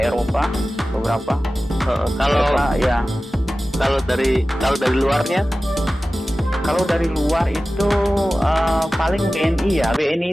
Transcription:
Already playing: ambient pad C3 A3 A4
0.03 tine electric piano C4 E4 G4 A4, tambourine, high conga
0.18 analog synth bass A1, tambourine
0.28 kick, tambourine, djembe bass
0.43 tine electric piano C4 E4 G4 A4, clap
0.54 analog synth bass A1, tambourine, djembe slap, high conga, djembe tone
0.68 tambourine
0.79 tine electric piano C4 E4 G4 A4, kick, clap, tambourine, djembe tone
0.94 high conga
1.04 analog synth bass A2, tine electric piano C4 E4 G4 A4, tambourine
1.20 tambourine
1.30 tine electric piano C4 E4 G4 A4, kick, tambourine
1.45 djembe slap, high conga
1.55 analog synth bass A1, tambourine, djembe tone
1.70 analog synth bass A1, tine electric piano C4 E4 G4 A4, tambourine, high conga, low conga
1.81 kick, clap, tambourine
1.95 analog synth bass E2, kick, djembe slap
2.06 tine electric piano C4 E4 G4 A4, tambourine, high conga
2.21 analog synth bass A1, tambourine
2.32 kick, tambourine, djembe tone, high conga
2.46 tine electric piano C4 E4 G4 A4, clap
2.57 analog synth bass E1, tine electric piano C4 E4 G4 A4, tambourine, high conga, low conga, djembe bass
2.71 tambourine, djembe tone, low conga
2.83 kick, clap, tambourine, djembe tone
2.97 tine electric piano C4 E4 G4 A4, high conga
3.07 analog synth bass A2, tambourine
3.22 tambourine
3.33 analog synth bass A1, tine electric piano C4 E4 G4 A4, ambient pad G4, kick, tambourine
3.48 closed hi-hat, djembe slap, high conga
3.59 analog synth bass A1, tambourine
3.73 analog synth bass A1, tine electric piano C4 E4 G4 A4, closed hi-hat, tambourine, high conga, low conga
3.84 kick, clap, tambourine
3.98 analog synth bass E2, closed hi-hat, djembe slap
4.09 tine electric piano C4 E4 G4 A4, tambourine, high conga
4.25 analog synth bass A1, closed hi-hat, tambourine
4.35 kick, tambourine, djembe bass
4.50 tine electric piano C4 E4 G4 A4, clap
4.60 analog synth bass A1, tambourine, djembe slap, djembe tone, high conga
4.75 closed hi-hat, tambourine
4.86 tine electric piano C4 E4 G4 A4, kick, clap, tambourine, djembe tone
5.01 closed hi-hat, high conga
5.12 analog synth bass A2, tine electric piano C4 E4 G4 A4, analog synth lead D5, tambourine
5.26 analog synth lead D5, closed hi-hat, tambourine
5.37 tine electric piano C4 E4 G4 A4, kick, tambourine
5.52 closed hi-hat, djembe slap, high conga
5.62 analog synth bass A1, analog synth lead D5, tambourine
5.77 analog synth bass A1, tine electric piano C4 E4 G4 A4, closed hi-hat, tambourine, high conga, low conga
5.88 kick, clap, tambourine
6.02 analog synth bass E2, closed hi-hat, djembe slap
6.13 tine electric piano C4 E4 G4 A4, tambourine, high conga
6.27 analog synth bass A1, closed hi-hat, tambourine
6.39 analog synth lead C5, kick, tambourine, high conga, djembe tone
6.53 tine electric piano C4 E4 G4 A4, clap
6.64 tambourine, high conga, low conga, djembe bass
6.79 closed hi-hat, tambourine, djembe tone, low conga
6.89 tine electric piano C4 E4 G4 A4, kick, clap, tambourine, djembe tone
7.04 closed hi-hat, high conga
7.15 analog synth bass A1, tine electric piano C4 E4 G4 A4, tambourine
7.29 closed hi-hat, tambourine
7.40 analog synth bass A1, tine electric piano C4 E4 G4 A4, kick, tambourine
7.55 closed hi-hat, djembe slap, high conga
7.65 analog synth bass A1, tambourine
7.80 analog synth bass A1, tine electric piano C4 E4 G4 A4, closed hi-hat, tambourine, high conga, low conga
7.91 kick, clap, tambourine
8.06 analog synth bass E2, closed hi-hat, djembe slap
8.17 tine electric piano C4 E4 G4 A4, tambourine, high conga
8.31 analog synth bass A1, closed hi-hat, tambourine
8.42 kick, tambourine, djembe bass
8.56 tine electric piano C4 E4 G4 A4, clap
8.67 analog synth bass A1, tambourine, djembe slap, high conga, djembe tone
8.82 closed hi-hat, tambourine
8.93 tine electric piano C4 E4 G4 A4, kick, clap, tambourine, djembe tone
9.08 closed hi-hat, high conga
9.18 analog synth bass A2, tine electric piano C4 E4 G4 A4, analog synth lead D5, tambourine
9.33 analog synth lead D5, closed hi-hat, tambourine
9.43 tine electric piano C4 E4 G4 A4, kick, tambourine
9.58 closed hi-hat, djembe slap, high conga
9.68 analog synth bass A1, tambourine, djembe tone
9.83 analog synth bass A1, tine electric piano C4 E4 G4 A4, analog synth lead A4, closed hi-hat, tambourine, high conga, low conga

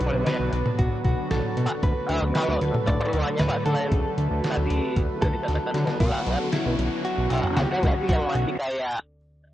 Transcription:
Already playing: analog synth pad D3 F#3 B3 D4 F#4, clean electric guitar B4
0.01 analog synth bass B1, closed hi-hat
0.14 analog synth bass B1
0.26 clean electric guitar B4, snare, closed hi-hat
0.40 analog synth bass B1
0.53 analog synth bass B1, closed hi-hat
0.66 mid tom
0.79 analog synth bass B1, clean electric guitar F#4, kick, closed hi-hat
1.05 analog synth bass B1, clean electric guitar F#4, kick, closed hi-hat
1.31 analog synth bass B1, clean electric guitar A4, snare, closed hi-hat, mid tom
1.57 analog synth bass B2, closed hi-hat
1.83 analog synth bass D2, analog synth pad D3 A3 A4, clean electric guitar B4, kick, closed hi-hat
2.09 analog synth bass D2, closed hi-hat
2.22 analog synth bass D2
2.35 clean electric guitar B4, snare, closed hi-hat
2.48 analog synth bass D2
2.61 analog synth bass D2, closed hi-hat
2.74 mid tom
2.88 analog synth bass D2, clean electric guitar D5, kick, closed hi-hat
3.13 analog synth bass D2, closed hi-hat
3.39 analog synth bass D2, clean electric guitar B4, snare, closed hi-hat, mid tom
3.66 analog synth bass D3, clean electric guitar A4, closed hi-hat
3.92 analog synth bass D2, analog synth pad B4, kick, closed hi-hat
4.18 analog synth bass D2, closed hi-hat
4.31 analog synth bass D2
4.44 snare, closed hi-hat
4.57 analog synth bass D2
4.70 analog synth bass D2, closed hi-hat
4.96 analog synth bass D2, kick, closed hi-hat
5.22 analog synth bass D2, clean electric guitar A4, kick, closed hi-hat
5.48 analog synth bass D2, snare, closed hi-hat
5.74 analog synth bass D3, snare, closed hi-hat
5.87 snare
6.00 analog synth bass B1, analog synth pad D3 F#3 B3 C#4 F#4, clean electric guitar F#4, kick, closed hi-hat, crash, downlifter
6.26 analog synth bass B1, closed hi-hat
6.52 clean electric guitar E4, snare, closed hi-hat
6.65 analog synth bass B1
6.79 analog synth bass B1, closed hi-hat
7.05 clean electric guitar F#4, closed hi-hat
7.18 analog synth bass B1
7.30 analog synth bass B1, closed hi-hat
7.44 mid tom
7.57 analog synth bass C#2, clean electric guitar F#4, snare, closed hi-hat
7.64 clean electric guitar G4
7.71 clean electric guitar F#4
7.83 analog synth bass C#2, kick, closed hi-hat
8.09 analog synth bass B1, analog synth pad E4, clean electric guitar F#4, kick, closed hi-hat
8.35 analog synth bass B1, closed hi-hat

